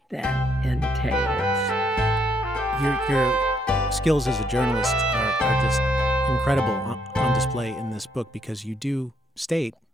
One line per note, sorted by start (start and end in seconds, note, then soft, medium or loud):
0.23 1.40 C2 medium
0.23 0.42 G4 medium
0.23 0.42 C5 medium
0.23 0.42 E5 medium
0.23 0.42 G5 medium
0.82 1.00 G4 medium
0.82 1.00 C5 soft
0.82 1.00 E5 medium
0.82 1.01 G5 medium
1.11 1.28 G4 soft
1.11 1.28 B4 medium
1.11 1.29 C5 soft
1.11 1.29 E5 soft
1.11 1.29 G5 soft
1.26 1.42 A4 medium
1.38 1.77 G2 medium
1.38 1.57 G4 soft
1.38 1.71 B4 medium
1.38 1.57 C5 soft
1.38 1.57 E5 soft
1.38 1.58 G5 soft
1.68 1.86 G4 soft
1.68 2.45 A4 medium
1.68 1.86 C5 soft
1.68 1.86 E5 soft
1.68 1.87 G5 soft
1.97 3.12 A1 medium
1.97 2.15 A4 medium
1.97 2.15 C5 medium
1.97 2.16 E5 medium
1.97 2.16 G5 medium
2.44 2.56 F4 medium
2.55 3.01 G4 medium
2.55 2.72 A4 medium
2.55 2.73 C5 medium
2.55 2.74 E5 soft
2.55 2.74 G5 soft
2.82 3.00 A4 soft
2.82 3.00 C5 soft
2.82 3.01 E5 soft
2.82 3.01 G5 soft
2.99 3.13 A4 medium
3.11 3.50 F#1 medium
3.11 3.29 A4 soft
3.11 3.30 C5 soft
3.11 3.53 C5 medium
3.11 3.30 E5 soft
3.11 3.30 G5 medium
3.40 3.58 A4 soft
3.40 3.58 C5 soft
3.40 3.58 E5 soft
3.40 3.59 G5 soft
3.67 4.83 G1 medium
3.67 3.86 G4 medium
3.67 3.86 B4 medium
3.67 3.87 D5 medium
3.67 3.87 F5 medium
4.26 4.44 G4 medium
4.26 4.44 B4 medium
4.26 4.45 D5 medium
4.26 4.44 F5 soft
4.55 4.73 G4 soft
4.55 4.74 A4 medium
4.55 4.73 B4 soft
4.55 4.74 D5 soft
4.55 4.73 F5 soft
4.72 4.86 B4 medium
4.82 5.21 B1 medium
4.82 5.01 G4 soft
4.82 5.01 B4 soft
4.82 5.02 D5 soft
4.82 5.15 E5 medium
4.82 5.02 F5 soft
5.13 5.30 G4 soft
5.13 5.31 B4 soft
5.13 5.43 D5 medium
5.13 5.31 D5 soft
5.13 5.31 F5 soft
5.40 6.57 C2 medium
5.40 5.58 A4 medium
5.40 5.59 C5 medium
5.40 6.87 C5 medium
5.40 5.59 E5 medium
5.40 5.59 G5 medium
5.98 6.16 A4 soft
5.98 6.17 C5 soft
5.98 6.17 E5 soft
5.98 6.17 G5 medium
6.57 6.95 G2 medium
6.57 6.75 A4 medium
6.57 6.75 C5 soft
6.57 6.76 E5 medium
6.57 6.76 G5 soft
7.15 7.43 C2 medium
7.15 7.39 A4 medium
7.15 7.43 C5 medium
7.15 7.39 C5 medium
7.15 7.40 E5 medium
7.15 7.40 G5 medium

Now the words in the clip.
that entails. Your your skills as a journalist are are just incredible on, on display in this book because you do state